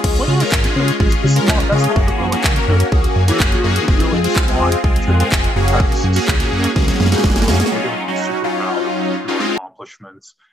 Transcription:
<<
  \new Staff \with { instrumentName = "Analog polysynth" } { \time 4/4 \key ees \dorian \tempo 4 = 125 <aes des' f' aes'>8. <aes des' f' bes'>8 <aes des' f' aes'>8. <aes des' f' aes'>8. <aes des' f' bes'>8. <aes des' f' aes'>8 | <bes des' ges' aes'>8. <bes des' ges' aes'>8 <bes des' ges' bes'>8. <bes des' ges' aes'>8. <bes des' ges' aes'>8. <bes des' ges' aes'>8 | <aes c' f' aes'>8. <aes c' f' aes'>8 <aes c' f' aes'>8. <aes c' f' aes'>8. <aes c' f' aes'>8. <bes des' ges' aes'>8~ | <bes des' ges' aes'>8 r16 <bes des' ges' aes'>8 <bes des' ges' aes'>8. <bes des' ges' aes'>8. <bes des' ges' aes'>8. <bes des' ges' aes'>8 |
<ges des' ees' f'>8. <ges des' ees' ges'>8. <ges des' ees' f'>4. r16 <ges des' ees' f'>16 <aes c' ees' f'>8 | }
  \new Staff \with { instrumentName = "Analog synth bass" } { \clef bass \time 4/4 \key ees \dorian des,8 des8 aes,,8 des8 aes,,8 des8 des,8 des8 | ges,,8 ges,8 des,8 ges,8 des,8 ges,8 ges,,8 ges,8 | f,,8 f,8 c,8 f,8 c,8 f,8 f,,8 ges,,8~ | ges,,8 ges,8 des,8 ges,8 des,8 ges,8 ges,,8 ges,8 |
r1 | }
  \new DrumStaff \with { instrumentName = "Drums" } \drummode { \time 4/4 <cymc bd>16 hh8 hh16 <hc bd>16 hh8 hh16 bd16 hh8 hh16 <hc bd>16 hh8 hh16 | bd16 hh8 hh16 <hc bd>16 hh8 hh16 bd16 hh8 hh16 <hc bd>16 hh8 hh16 | bd16 hh8 hh16 <hc bd>16 hh8 hh16 bd16 hh8 hh16 <hc bd>16 hh8 hh16 | bd16 hh8 hh16 <hc bd>16 hh8 hh16 <bd sn>32 sn32 <hh sn>32 sn32 sn32 sn32 <hh sn>32 sn32 <bd sn>32 sn32 <hh sn>32 sn32 sn32 sn32 <hh sn>32 sn32 |
r4 r4 r4 r4 | }
>>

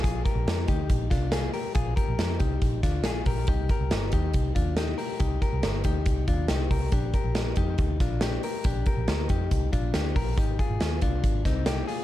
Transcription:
<<
  \new Staff \with { instrumentName = "Clean electric guitar" } { \time 4/4 \key bes \mixolydian \tempo 4 = 139 <f' aes'>8 <g' bes'>4 <ees' g'>4 <d' f'>8 <f' aes'>8 <g' bes'>8 | <f' aes'>8 <g' bes'>4 <ees' g'>4 <d' f'>8 <f' aes'>8 <g' bes'>8 | <ees' g'>8 <g' bes'>4 <ees' g'>4 <d' f'>8 <ees' g'>8 <g' bes'>8 | <ees' g'>8 <g' bes'>4 <ees' g'>4 <d' f'>8 <ees' g'>8 <g' bes'>8 |
<d' g'>8 <g' bes'>4 <ees' g'>4 <d' f'>8 <d' g'>8 <g' bes'>8 | <d' g'>8 <g' bes'>4 <ees' g'>4 <d' f'>8 <d' g'>8 <g' bes'>8 | <ees' g'>8 <f' aes'>4 <d' f'>4 <c' ees'>8 <ees' g'>8 <f' aes'>8 | }
  \new Staff \with { instrumentName = "Picked electric bass" } { \clef bass \time 4/4 \key bes \mixolydian bes,,8 r16 bes,,16 f,8 d,8 bes,,8 c,4 r8 | bes,,8 r16 bes,,16 f,8 c,8 bes,,8 d,8 bes,,8 bes,,8 | c,8 r16 c,16 g,,8 ees,8 c,8 ees,4 r8 | c,8 r16 c,16 g,,8 d,8 c,8 ees,8 c,8 c,8 |
bes,,8 r16 bes,,8. f,8 d,8 bes,,4 r8 | bes,,8 r16 bes,,16 d,8 f,8 c,8 bes,,8 d,8 bes,,8 | r8. aes,,16 ees,8 c,8 aes,,8 c,4 r8 | }
  \new DrumStaff \with { instrumentName = "Drums" } \drummode { \time 4/4 <hh bd>8 <hh bd>8 <hh sn>8 <hh bd>8 <hh bd>8 <hh bd sn>8 <hh sn>8 hho8 | <hh bd>8 <hh bd>8 <hh sn>8 <hh bd>8 <hh bd>8 <hh bd sn>8 <hh sn>8 <hho bd>8 | <hh bd>8 <hh bd>8 <hh sn>8 <hh bd>8 <hh bd>8 <hh bd>8 <hh sn>8 hho8 | <hh bd>8 <hh bd>8 <hh sn>8 <hh bd>8 <hh bd>8 <hh bd>8 <hh sn>8 <hho bd>8 |
<hh bd>8 <hh bd>8 <hh sn>8 <hh bd>8 <hh bd>8 <hh bd sn>8 <hh sn>8 hho8 | <hh bd>8 <hh bd>8 <hh sn>8 <hh bd>8 <hh bd>8 <hh bd>8 <hh sn>8 <hho bd>8 | <hh bd>8 <hh bd>8 <hh sn>8 <hh bd>8 <hh bd>8 <hh bd sn>8 <hh sn>8 hho8 | }
>>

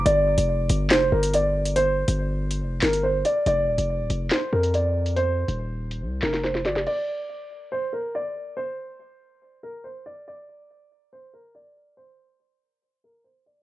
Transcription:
<<
  \new Staff \with { instrumentName = "Grand piano" } { \time 4/4 \key g \minor \tempo 4 = 141 d''2 c''8 bes'8 d''4 | c''2~ c''8 bes'8 c''8 d''8 | d''2 c''8 bes'8 d''4 | c''2~ c''8 bes'8 c''8 d''8 |
d''2 c''8 bes'8 d''4 | c''2~ c''8 bes'8 c''8 d''8 | d''2 c''8 bes'8 d''4 | c''2~ c''8 bes'8 c''8 d''8 | }
  \new Staff \with { instrumentName = "808-style bass" } { \clef bass \time 4/4 \key g \minor g,,8. f,,8. g,,8 f,,8 g,,4.~ | g,,8. g,,4~ g,,16 f,,8 g,,4 r8 | f,,8 ees,,16 f,,8 ees,,16 f,,8 r8 f,4.~ | f,8. ees,,4~ ees,,16 c,8 f,,4 g,,16 f,,16 |
r1 | r1 | r1 | r1 | }
  \new DrumStaff \with { instrumentName = "Drums" } \drummode { \time 4/4 hh8. hh16 r8 hh8 <hc sn>8. hh16 hh8. hh16 | hh8. hh16 r8. hh16 r8 <hc hh sn>16 hh16 r8 hh8 | hh8. hh16 r8 hh8 <hc sn>8. hh16 hh8. hh16 | hh8. hh16 r8. hh16 r8 <hc hh sn>16 <hh sn>16 sn16 sn16 <hh sn>16 sn16 |
cymc4 r4 r4 r4 | r4 r4 r4 r4 | r4 r4 r4 r4 | r4 r4 r4 r4 | }
>>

